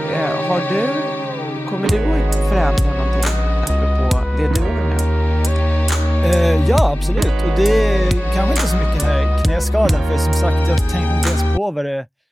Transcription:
Already playing: string section C#3 G#3 D#4 G4, grand piano D#3 D#4 F4 G4 C#5, flugelhorn A#4
0.13 flugelhorn C#5
0.58 flugelhorn C#5
1.84 grand piano G#3 D#4 F#4, string section G#3 B3
1.88 analog synth bass G#1, string section F#4, grand piano G#4, kick, closed hi-hat
1.93 grand piano B4 C#5
2.28 flugelhorn D#5
2.32 flugelhorn C#5, closed hi-hat
2.78 analog synth bass A#1, kick, closed hi-hat
3.23 flugelhorn D#5, clap, closed hi-hat
3.67 analog synth bass C#2, flugelhorn D#5, closed hi-hat
4.11 analog synth bass C#2, flugelhorn B4, kick, closed hi-hat
4.50 grand piano D#3 D#4
4.55 analog synth bass D#2, string section A#3 D#4 G4, grand piano F4 F#4, flugelhorn A#4, kick, closed hi-hat
4.62 grand piano G4 C#5
4.99 closed hi-hat
5.45 flugelhorn C#5, closed hi-hat
5.88 flugelhorn C#5, clap, closed hi-hat
6.33 closed hi-hat
6.78 analog synth bass G1, kick, closed hi-hat
7.17 grand piano G#3 D#4, string section G#3 F#4
7.22 analog synth bass G#1, string section B3, grand piano F#4 G#4, kick, closed hi-hat
7.26 grand piano B4 C#5
7.66 flugelhorn C#5, closed hi-hat
8.11 analog synth bass A#1, kick, closed hi-hat
8.16 flugelhorn C#5
8.56 flugelhorn D#5, clap, closed hi-hat
8.97 flugelhorn D5, closed hi-hat
9.02 analog synth bass C#2, flugelhorn D#5
9.45 analog synth bass C#2, flugelhorn B4, kick, closed hi-hat
9.85 string section C#3 A#3 D#4 G5, grand piano D#3 D#4
9.89 analog synth bass D#2, grand piano F4 G5, flugelhorn A#4, kick, closed hi-hat
9.96 grand piano C#5
10.33 closed hi-hat
10.78 flugelhorn G#4, kick, closed hi-hat
11.23 flugelhorn G4, clap, closed hi-hat

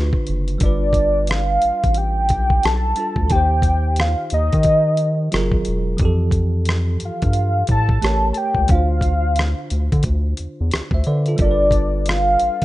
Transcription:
Already playing: analog synth bass D2, tine electric piano D3 D4 F4 B4
0.13 kick
0.27 analog synth bass F#1, closed hi-hat
0.48 closed hi-hat
0.58 analog synth bass G1, tine electric piano G3 D4, kick, closed hi-hat
0.63 tine electric piano F4 B4, soft synth lead D5
0.93 kick, closed hi-hat
1.27 soft synth lead F5, cross-stick, closed hi-hat
1.62 analog synth bass A1, closed hi-hat
1.84 analog synth bass A1, kick, closed hi-hat
1.94 soft synth lead G5, closed hi-hat
2.29 analog synth bass B1, kick, closed hi-hat
2.50 kick
2.63 analog synth bass B1, soft synth lead A5, cross-stick, closed hi-hat
2.96 tine electric piano G3 D4 F4, closed hi-hat
3.00 tine electric piano A4
3.16 analog synth bass D2, kick
3.27 analog synth bass D#2, tine electric piano D#3 D#4, kick, closed hi-hat
3.32 tine electric piano G4 C5, soft synth lead G5
3.62 kick, closed hi-hat
3.96 cross-stick, closed hi-hat
4.01 soft synth lead F5
4.30 analog synth bass D#2, soft synth lead D#5, closed hi-hat
4.52 analog synth bass D#3, kick, closed hi-hat
4.63 kick, closed hi-hat
4.97 closed hi-hat
5.32 analog synth bass F#1, tine electric piano F#3 F4 G#4 A#4, cross-stick, closed hi-hat
5.52 analog synth bass G#1, kick
5.65 analog synth bass E1, closed hi-hat
5.97 analog synth bass F2, tine electric piano E3 F3, kick, closed hi-hat
6.03 tine electric piano G4 A4
6.31 kick, closed hi-hat
6.65 cross-stick, closed hi-hat
7.00 analog synth bass G2, closed hi-hat
7.05 soft synth lead F5
7.22 analog synth bass G2, kick, closed hi-hat
7.33 closed hi-hat
7.67 analog synth bass A2, kick, closed hi-hat
7.71 soft synth lead A5
7.89 kick
8.02 analog synth bass A1, tine electric piano A3 G4 A#4 C#5, cross-stick, closed hi-hat
8.33 soft synth lead A5, closed hi-hat
8.38 soft synth lead G5
8.55 analog synth bass C#2, kick
8.67 analog synth bass D2, tine electric piano D3 D4, soft synth lead F5, kick, closed hi-hat
8.73 tine electric piano F4 C5
9.01 kick, closed hi-hat
9.36 cross-stick, closed hi-hat
9.70 analog synth bass D2, closed hi-hat
9.92 analog synth bass D3, kick, closed hi-hat
10.03 analog synth bass D2, kick, closed hi-hat
10.37 analog synth bass E2, closed hi-hat
10.61 analog synth bass E2
10.71 analog synth bass D2, cross-stick, closed hi-hat
10.91 analog synth bass D2, tine electric piano C5 E5, kick
11.04 analog synth bass D3, tine electric piano B4 D5, closed hi-hat
11.26 tine electric piano F4 A4, closed hi-hat
11.37 analog synth bass G1, tine electric piano G3 D4, kick, closed hi-hat
11.42 tine electric piano F4 A#4, soft synth lead D5
11.51 tine electric piano B4
11.71 kick, closed hi-hat
12.06 soft synth lead F5, cross-stick, closed hi-hat
12.39 analog synth bass A1, closed hi-hat
12.62 closed hi-hat

